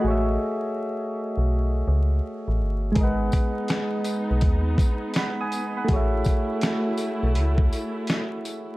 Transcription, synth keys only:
0.00 2.90 A3 medium
0.00 2.91 F#4 medium
0.00 0.25 D#5 medium
0.05 2.93 G#4 medium
0.05 2.94 C#5 medium
0.11 2.96 E5 medium
2.92 5.83 G#3 medium
2.92 5.84 G#4 medium
2.97 3.05 A#4 medium
2.97 5.87 D#5 medium
3.03 5.89 B4 medium
3.03 5.15 F#5 medium
5.17 5.39 F#5 medium
5.17 5.39 B5 medium
5.41 5.75 G#5 medium
5.41 5.75 D#6 medium
5.77 6.11 F#5 medium
5.77 6.11 B5 medium
5.84 8.75 A3 medium
5.84 8.77 F#4 medium
5.90 8.77 G#4 medium
5.90 8.77 C#5 medium
5.96 8.77 E5 medium

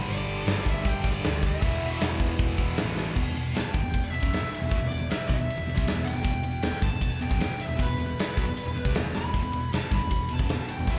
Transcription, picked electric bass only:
0.09 0.23 G1 medium
0.27 0.42 G1 medium
0.47 0.62 G1 medium
0.66 0.81 G1 loud
0.85 1.00 G1 loud
1.05 1.19 G1 medium
1.25 1.55 D2 loud
1.63 1.78 E1 medium
1.82 1.97 E1 medium
2.01 2.16 E1 medium
2.20 2.35 E1 medium
2.39 2.54 E1 loud
2.59 2.73 E1 medium
2.80 3.09 A1 medium
3.16 3.25 E1 medium
3.27 3.35 E1 medium
3.37 3.54 E1 medium
3.57 3.65 E1 medium
3.67 muted picked electric bass stroke soft
3.75 3.83 G1 medium
3.87 3.93 E1 medium
3.94 4.11 E1 medium
4.14 4.22 E1 medium
4.22 4.31 F#1 medium
4.33 4.41 E1 medium
4.43 muted picked electric bass stroke soft
4.62 4.70 E1 medium
4.72 4.80 E1 medium
4.82 4.90 E1 medium
4.93 5.00 E1 medium
5.01 5.09 E1 medium
5.13 muted picked electric bass stroke soft
5.30 5.38 B1 medium
5.41 5.48 E1 medium
5.50 muted picked electric bass stroke soft
5.60 5.67 E1 medium
5.70 5.77 E1 medium
5.78 5.86 C2 medium
5.88 5.96 E1 medium
5.97 6.05 E1 medium
6.07 6.15 E1 medium
6.16 6.24 E1 medium
6.25 6.33 E1 medium
6.33 6.43 E1 medium
6.43 6.61 E1 medium
6.62 6.72 E1 medium
6.73 muted picked electric bass stroke soft
6.83 6.91 G1 loud
6.94 7.01 E1 medium
7.02 7.20 E1 medium
7.21 7.30 E1 medium
7.31 7.39 F#1 medium
7.39 7.48 E1 medium
7.49 muted picked electric bass stroke soft
7.68 7.78 E1 medium
7.79 7.87 E1 medium
7.88 7.96 E1 medium
7.97 8.06 E1 medium
8.06 8.16 E1 medium
8.38 8.45 B1 medium
8.45 8.55 E1 medium
8.66 8.74 E1 medium
8.75 8.84 E1 medium
8.85 8.94 C2 medium
8.96 9.04 E1 medium
9.05 9.14 E1 medium
9.15 9.23 E1 medium
9.24 9.33 E1 medium
9.35 9.43 E1 medium
9.45 9.53 E1 medium
9.54 9.71 E1 medium
9.74 9.82 E1 medium
9.83 muted picked electric bass stroke soft
9.92 10.00 G1 medium
10.04 10.11 E1 medium
10.12 10.29 E1 medium
10.32 10.40 E1 medium
10.40 10.49 F#1 medium
10.50 10.58 E1 medium
10.59 muted picked electric bass stroke soft
10.79 10.87 E1 medium
10.88 10.96 E1 medium

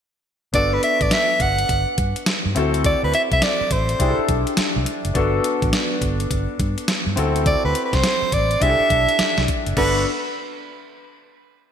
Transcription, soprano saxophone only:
0.55 0.75 D5 medium
0.73 0.83 B4 medium
0.84 1.04 E5 medium
1.02 1.14 D5 medium
1.13 1.43 E5 loud
1.42 1.99 F#5 medium
2.86 3.02 D5 loud
3.04 3.13 B4 medium
3.14 3.22 E5 medium
3.33 3.45 E5 loud
3.43 3.74 D5 loud
3.72 4.29 C5 medium
7.47 7.63 D5 medium
7.65 7.83 B4 medium
7.85 7.96 B4 medium
7.94 8.35 C5 loud
8.34 8.64 D5 medium
8.62 9.48 E5 loud
9.78 10.04 B4 medium

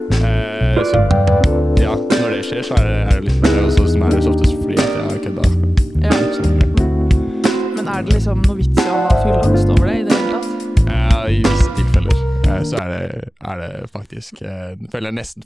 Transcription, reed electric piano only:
0.00 1.05 B3 medium
0.00 1.06 D4 medium
0.00 1.07 F4 medium
0.00 1.08 A4 medium
0.77 0.93 B4 medium
0.77 0.93 D5 medium
0.94 1.10 D5 medium
0.94 1.10 F5 medium
1.11 1.26 G5 medium
1.27 1.59 B4 medium
1.27 1.59 D5 medium
1.41 3.39 C4 medium
1.41 3.40 D4 medium
1.45 3.41 F4 medium
1.45 3.42 A4 medium
3.42 4.10 B3 medium
3.42 4.10 D#4 medium
3.42 4.11 E4 medium
3.42 4.12 G#4 medium
4.07 6.05 A#3 medium
4.07 6.06 D4 medium
4.11 6.07 D#4 medium
4.11 6.08 G4 medium
6.10 6.77 A#3 medium
6.10 6.78 D4 medium
6.10 6.78 D#4 soft
6.10 6.79 G4 medium
6.74 9.06 A3 medium
6.74 9.07 C4 medium
6.74 9.07 E4 medium
6.80 9.08 F#4 medium
8.78 8.93 F#5 medium
8.78 8.94 A5 medium
8.94 9.10 D5 medium
8.94 9.10 F#5 medium
9.11 9.27 C5 medium
9.11 9.27 E5 medium
9.28 9.60 A4 medium
9.28 9.60 C5 medium
9.42 12.06 A3 medium
9.42 12.07 B3 medium
9.42 12.08 D4 medium
9.47 9.53 E4 medium
9.54 12.12 F4 medium
12.09 12.79 A#4 medium
12.44 12.79 D#3 medium
12.44 12.79 A#3 soft
12.44 12.79 D4 medium

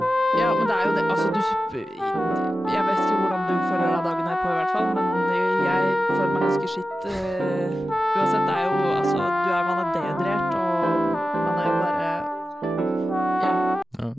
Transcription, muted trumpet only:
0.01 0.67 C5 loud
0.66 1.32 A#4 medium
1.33 1.69 A4 medium
2.00 2.20 G4 medium
2.18 2.50 F#4 medium
2.65 3.33 A4 loud
3.32 3.98 F#4 medium
3.97 4.31 E4 medium
4.29 4.94 F#4 medium
4.95 5.14 A4 medium
5.13 7.24 A#4 medium
7.90 8.57 A4 loud
8.55 9.18 G4 medium
9.18 9.85 F4 medium
9.83 10.02 E4 medium
10.00 10.19 D4 medium
10.17 10.51 F4 medium
10.50 11.16 E4 medium
11.14 12.78 D4 medium
13.11 13.77 F#4 medium
13.75 13.82 G4 medium

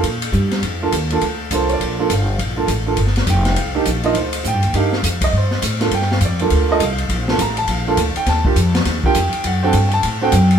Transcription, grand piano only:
0.00 0.20 F5 medium
0.82 0.92 A#3 medium
0.82 0.92 D4 medium
0.82 0.92 F4 medium
0.82 0.92 A4 medium
1.11 1.21 A#3 medium
1.11 1.21 D4 medium
1.11 1.21 F4 medium
1.11 1.22 A4 medium
1.52 1.95 A#3 medium
1.52 1.96 D4 medium
1.52 1.96 F4 medium
1.52 1.96 A4 medium
1.52 1.70 C5 medium
1.73 2.09 D5 medium
1.99 2.09 A#3 medium
1.99 2.09 D4 medium
1.99 2.09 F4 medium
1.99 2.09 A4 medium
2.13 2.56 F5 medium
2.57 2.67 A#3 medium
2.57 2.67 D4 medium
2.57 2.67 F4 medium
2.57 2.68 A4 medium
2.86 2.97 A#3 medium
2.86 2.97 D4 medium
2.86 2.97 F4 medium
2.86 2.97 A4 medium
3.30 3.56 G5 medium
3.59 4.02 F5 medium
3.75 3.85 A#3 medium
3.75 3.85 D4 medium
3.75 3.85 D#4 medium
3.75 3.85 G4 medium
4.03 4.14 A#3 medium
4.03 4.14 D4 medium
4.03 4.14 D#4 medium
4.03 4.14 F4 medium
4.03 4.16 D#5 medium
4.17 4.44 C5 medium
4.48 4.74 G5 medium
4.74 4.91 A#3 medium
4.74 4.91 D4 medium
4.74 4.91 D#4 medium
4.74 4.91 G4 medium
4.74 5.20 F5 medium
5.24 5.34 D#5 medium
5.37 5.63 C5 medium
5.80 5.91 A#3 medium
5.80 5.91 D4 medium
5.80 5.91 F4 medium
5.80 5.91 A4 medium
5.94 6.11 G5 medium
6.12 6.22 F5 medium
6.25 6.68 D5 medium
6.40 6.68 A#3 medium
6.40 6.68 D4 medium
6.40 6.68 F4 medium
6.40 6.68 A4 loud
6.69 6.79 A#3 medium
6.69 6.80 D4 medium
6.69 6.80 F4 medium
6.69 6.80 A4 medium
6.69 6.81 D#5 loud
6.84 7.27 F5 medium
7.29 7.39 A#3 medium
7.29 7.39 D4 medium
7.29 7.39 F4 medium
7.29 7.39 A4 medium
7.41 7.58 A#5 loud
7.58 7.69 A5 medium
7.71 8.14 F5 medium
7.87 7.97 A#3 medium
7.87 7.97 D4 medium
7.87 7.97 F4 medium
7.87 7.98 A4 loud
8.17 8.27 G5 medium
8.29 8.73 A5 medium
8.45 8.56 A#3 medium
8.45 8.56 D4 medium
8.45 8.56 F4 medium
8.45 8.56 G4 medium
9.05 9.15 A#3 medium
9.05 9.15 D4 medium
9.05 9.15 F4 medium
9.05 9.16 G4 loud
9.05 9.43 G5 medium
9.47 9.64 F#5 medium
9.63 9.73 C4 medium
9.63 9.73 D4 medium
9.63 9.74 F#4 medium
9.63 9.74 A4 loud
9.63 9.91 G5 medium
9.89 9.91 G#5 medium
9.94 10.04 A5 loud
10.22 10.32 C4 medium
10.22 10.32 D4 medium
10.22 10.32 F#4 medium
10.22 10.32 A4 loud
10.22 10.59 G5 loud

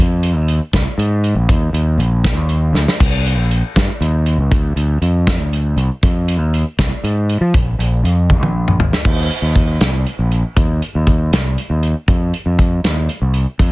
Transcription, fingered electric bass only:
0.00 0.35 F2 loud
0.35 0.59 D#2 medium
0.73 0.85 C2 medium
0.98 1.33 G#2 loud
1.35 1.48 A#1 medium
1.49 1.72 D#2 loud
1.73 1.97 D#2 medium
1.98 2.36 A#1 medium
2.36 2.72 D#2 medium
2.73 2.86 D2 medium
3.00 3.37 C2 medium
3.37 3.61 A#1 medium
3.76 3.88 G2 loud
4.01 4.36 D#2 medium
4.38 4.50 C#2 medium
4.51 4.75 D2 loud
4.76 5.00 D2 medium
5.02 5.39 F2 medium
5.39 5.74 D2 medium
5.76 5.89 C2 medium
6.03 6.39 F2 loud
6.39 6.63 D#2 medium
6.79 6.90 C2 loud
7.04 7.39 G#2 loud
7.41 7.53 F3 medium
7.54 7.77 A#1 loud
7.79 8.02 A#1 medium
8.03 8.42 F2 medium
8.42 8.77 A#1 medium
8.79 8.91 G#1 medium
9.05 9.28 D#2 loud
9.42 9.78 D#2 medium
9.81 10.04 C2 medium
10.19 10.42 A#1 medium
10.56 10.80 D#2 loud
10.95 11.30 D#2 medium
11.32 11.56 C2 medium
11.70 11.93 D#2 medium
12.08 12.31 F2 loud
12.46 12.81 F2 medium
12.84 13.07 D#2 medium
13.22 13.45 C2 medium
13.59 13.71 F2 loud

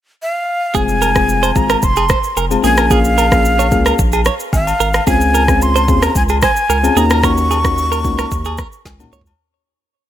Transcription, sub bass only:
0.75 1.52 F1 loud
1.56 1.76 G#1 medium
1.83 2.13 F1 loud
2.37 2.57 F1 medium
2.64 3.73 A#1 loud
3.72 3.92 C#2 medium
3.99 4.29 A#1 loud
4.53 4.73 G#1 medium
4.80 5.00 G#1 medium
5.07 5.90 C#2 loud
5.88 6.08 D#2 medium
6.16 6.46 C#2 loud
6.69 6.89 C#2 loud
6.96 8.06 D#2 loud
8.05 8.25 C#2 medium
8.32 8.62 D#2 loud
8.85 9.05 C#2 loud
9.12 9.32 C#2 medium

